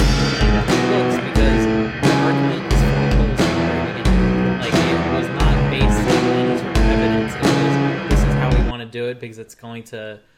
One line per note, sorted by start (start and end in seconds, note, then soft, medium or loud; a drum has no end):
0.00 0.26 C#2 medium
0.00 kick loud
0.00 crash loud
0.00 crash medium
0.41 0.58 G#2 medium
0.41 kick medium
0.68 1.11 B2 medium
0.68 snare loud
0.68 crash medium
1.35 1.79 A2 medium
1.35 kick loud
1.35 crash medium
2.03 2.46 C#3 medium
2.03 snare loud
2.03 crash medium
2.71 3.14 C#2 medium
2.71 kick loud
2.71 crash medium
3.11 kick loud
3.38 3.82 E2 medium
3.38 snare loud
3.38 crash medium
4.05 4.49 B1 medium
4.05 kick loud
4.05 crash medium
4.61 snare soft
4.72 5.16 E2 medium
4.72 snare loud
4.72 crash medium
5.40 5.66 C#2 loud
5.40 kick loud
5.40 crash medium
5.81 5.98 G#2 loud
5.81 kick medium
5.96 snare soft
6.07 6.51 B2 loud
6.07 snare loud
6.07 crash medium
6.75 7.19 A2 medium
6.75 kick loud
6.75 crash medium
7.42 7.86 C#3 medium
7.42 snare loud
7.42 crash medium
8.11 8.55 C#2 loud
8.11 kick loud
8.11 crash medium
8.52 kick medium